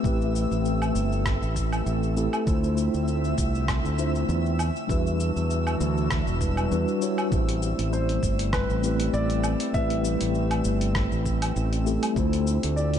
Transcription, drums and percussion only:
0.04 kick, shaker
0.21 shaker
0.35 shaker
0.52 shaker
0.65 shaker
0.82 low woodblock, shaker
0.95 shaker
1.12 shaker
1.26 kick, cross-stick, shaker
1.42 shaker
1.56 kick, shaker
1.73 low woodblock, shaker
1.86 shaker
2.03 shaker
2.17 shaker
2.33 low woodblock, shaker
2.47 kick, shaker
2.64 shaker
2.77 shaker
2.94 shaker
3.08 shaker
3.24 shaker
3.38 kick, shaker
3.55 shaker
3.68 kick, cross-stick, low woodblock, shaker
3.85 shaker
3.98 shaker
4.15 shaker
4.29 shaker
4.46 shaker
4.59 low woodblock, shaker
4.76 shaker
4.89 kick, shaker
5.07 shaker
5.20 shaker
5.37 shaker
5.50 shaker
5.67 low woodblock, shaker
5.81 shaker
5.97 shaker
6.11 kick, cross-stick, shaker
6.27 shaker
6.41 kick, shaker
6.57 low woodblock, shaker
6.72 shaker
6.88 shaker
7.02 shaker
7.18 low woodblock, shaker
7.32 kick, shaker
7.49 closed hi-hat, shaker
7.62 shaker
7.79 closed hi-hat, shaker
7.93 shaker
8.09 closed hi-hat, shaker
8.23 kick, shaker
8.39 closed hi-hat, shaker
8.53 kick, cross-stick, low woodblock, shaker
8.70 shaker
8.83 shaker
9.00 closed hi-hat, shaker
9.14 shaker
9.30 closed hi-hat, shaker
9.44 low woodblock, shaker
9.60 closed hi-hat, shaker
9.74 kick, shaker
9.90 closed hi-hat, shaker
10.05 shaker
10.21 closed hi-hat, shaker
10.35 shaker
10.51 closed hi-hat, low woodblock, shaker
10.64 shaker
10.81 closed hi-hat, shaker
10.95 kick, cross-stick, shaker
11.12 shaker
11.26 kick, shaker
11.42 closed hi-hat, low woodblock, shaker
11.56 shaker
11.73 closed hi-hat, shaker
11.86 shaker
12.03 closed hi-hat, low woodblock, shaker
12.16 kick, shaker
12.33 closed hi-hat, shaker
12.47 shaker
12.63 closed hi-hat, shaker
12.77 shaker
12.94 closed hi-hat, shaker

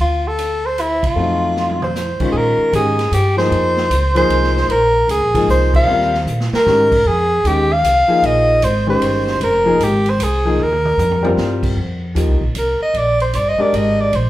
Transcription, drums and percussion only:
0.38 hi-hat pedal, ride
0.78 hi-hat pedal, ride
1.03 kick, ride
1.56 snare
1.69 high tom
1.82 mid tom
1.95 snare, hi-hat pedal
2.20 kick, crash
2.73 hi-hat pedal, ride
2.99 snare, ride
3.13 hi-hat pedal, ride
3.38 snare
3.52 ride
3.77 snare
3.91 hi-hat pedal, ride
4.16 ride
4.30 ride
4.43 snare
4.57 snare
4.70 ride
5.09 hi-hat pedal, ride
5.34 kick, ride
5.49 hi-hat pedal
5.74 kick, crash
6.01 snare
6.14 snare
6.27 hi-hat pedal
6.40 snare
6.53 snare
6.67 snare
6.92 kick, crash
7.45 hi-hat pedal, ride
7.84 hi-hat pedal, ride
8.23 ride
8.62 hi-hat pedal, ride
9.02 ride
9.27 snare
9.41 ride
9.80 hi-hat pedal, ride
10.06 ride
10.20 hi-hat pedal, ride
10.59 mid tom
10.72 mid tom
10.85 mid tom
10.99 floor tom, hi-hat pedal
11.11 floor tom
11.25 floor tom
11.37 snare
11.63 kick, crash
12.16 hi-hat pedal, ride
12.41 kick
12.55 hi-hat pedal, ride
12.94 ride
13.20 ride
13.33 hi-hat pedal, ride
13.74 ride
14.13 ride

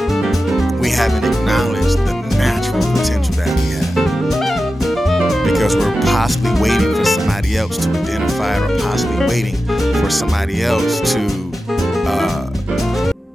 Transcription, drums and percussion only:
0.08 brush sweep, kick, snare
0.33 kick, snare, hi-hat pedal
0.47 snare
0.58 brush sweep, kick, snare
0.83 kick, snare, hi-hat pedal
0.97 snare
1.07 brush sweep, kick, snare
1.32 kick, snare, hi-hat pedal
1.57 brush sweep, kick, snare
1.81 kick, snare, hi-hat pedal
1.95 snare
2.05 brush sweep, kick, snare
2.30 kick, snare, hi-hat pedal
2.45 snare
2.56 brush sweep, kick, snare
2.80 kick, snare, hi-hat pedal
2.95 snare, ride
3.06 brush sweep
3.31 snare, hi-hat pedal
3.46 snare
3.56 brush sweep, kick, snare, crash
3.81 snare, hi-hat pedal
4.06 brush sweep, kick, snare
4.30 kick, snare, hi-hat pedal
4.45 snare
4.56 brush sweep, kick, snare
4.80 kick, snare, hi-hat pedal
5.05 brush sweep, kick, snare
5.29 kick, snare, hi-hat pedal
5.54 brush sweep, kick, snare
5.79 kick, snare, hi-hat pedal
6.04 brush sweep, kick, snare
6.28 kick, snare, hi-hat pedal
6.43 snare
6.54 brush sweep, kick, snare
6.78 hi-hat pedal, high tom
7.03 floor tom
7.18 snare
7.29 snare, hi-hat pedal
7.43 kick, crash
7.53 brush sweep, kick, snare
7.77 kick, snare, hi-hat pedal
7.93 snare
8.03 brush sweep, kick, snare
8.28 kick, snare, hi-hat pedal
8.42 snare
8.53 brush sweep, kick, snare
8.77 kick, snare, hi-hat pedal
9.03 brush sweep, kick, snare
9.27 kick, snare, hi-hat pedal
9.42 snare
9.53 brush sweep, kick, snare
9.78 kick, snare, hi-hat pedal
9.92 snare
10.03 brush sweep, kick, snare
10.28 kick, snare, hi-hat pedal
10.53 brush sweep, kick, snare
10.78 kick, snare, hi-hat pedal
10.93 snare
11.03 brush sweep, kick, snare
11.28 kick, snare, hi-hat pedal
11.53 brush sweep, kick, snare
11.77 kick, snare, hi-hat pedal
11.93 snare
12.03 brush sweep, kick, snare
12.28 kick, snare, hi-hat pedal
12.54 brush sweep, kick, snare
12.78 kick, snare, hi-hat pedal
12.87 snare
12.93 snare
12.96 snare
13.04 brush sweep, kick, snare

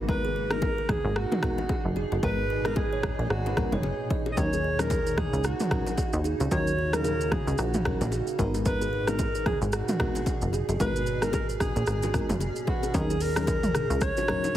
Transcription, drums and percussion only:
0.09 kick, low conga
0.51 cross-stick, low bongo
0.62 kick, high bongo
0.89 kick, cross-stick, mid tom, low bongo, low conga
1.16 cross-stick
1.32 mid tom, low bongo
1.43 kick, cross-stick, low conga
1.58 low bongo
1.69 kick, high bongo
1.96 high bongo
2.12 high bongo
2.23 kick, low conga
2.65 cross-stick, low bongo
2.76 kick, high bongo
3.03 kick, cross-stick, low bongo, low conga
3.30 cross-stick
3.47 low bongo
3.57 kick, cross-stick, low conga
3.72 mid tom, low bongo
3.83 high bongo
4.10 kick, high bongo
4.26 high bongo
4.37 kick, low conga, shaker
4.53 shaker
4.79 cross-stick, low bongo, shaker
4.90 kick, high bongo, shaker
5.07 shaker
5.18 kick, cross-stick, mid tom, low bongo, low conga
5.33 shaker
5.44 cross-stick, shaker
5.60 mid tom, low bongo, shaker
5.71 kick, cross-stick, low conga
5.87 low bongo, shaker
5.97 kick, high bongo, shaker
6.13 shaker
6.24 high bongo, shaker
6.40 high bongo, shaker
6.51 kick, low conga, shaker
6.67 shaker
6.93 cross-stick, low bongo, shaker
7.04 high bongo, shaker
7.21 shaker
7.32 kick, cross-stick, mid tom, low bongo, low conga
7.48 shaker
7.58 cross-stick, shaker
7.74 mid tom, low bongo, shaker
7.85 kick, cross-stick, low conga
8.01 low bongo, shaker
8.12 high bongo, shaker
8.27 shaker
8.39 kick, high bongo, shaker
8.55 high bongo, shaker
8.65 kick, low conga, shaker
8.81 shaker
9.07 cross-stick, low bongo, shaker
9.19 kick, high bongo, shaker
9.35 shaker
9.46 kick, cross-stick, mid tom, low bongo, low conga
9.62 shaker
9.72 cross-stick, shaker
9.88 mid tom, low bongo, shaker
10.00 kick, cross-stick, low conga
10.15 low bongo, shaker
10.26 kick, high bongo, shaker
10.41 shaker
10.53 high bongo, shaker
10.69 high bongo, shaker
10.80 kick, low conga, shaker
10.96 shaker
11.06 shaker
11.22 cross-stick, low bongo, shaker
11.33 kick, high bongo, shaker
11.49 shaker
11.60 kick, cross-stick, low bongo, low conga, shaker
11.76 shaker
11.87 cross-stick, shaker
12.03 low bongo, shaker
12.14 kick, cross-stick, low conga, shaker
12.29 mid tom, low bongo, shaker
12.40 high bongo, shaker
12.56 shaker
12.67 kick, high bongo
12.83 high bongo, shaker
12.94 kick, low conga, shaker
13.10 shaker
13.21 open hi-hat, shaker
13.36 cross-stick, low bongo, shaker
13.47 kick, high bongo, shaker
13.63 mid tom, shaker
13.75 cross-stick, low bongo, low conga, shaker
13.90 shaker
14.01 kick, cross-stick, shaker
14.17 low bongo, shaker
14.28 cross-stick, low conga
14.44 low bongo, shaker

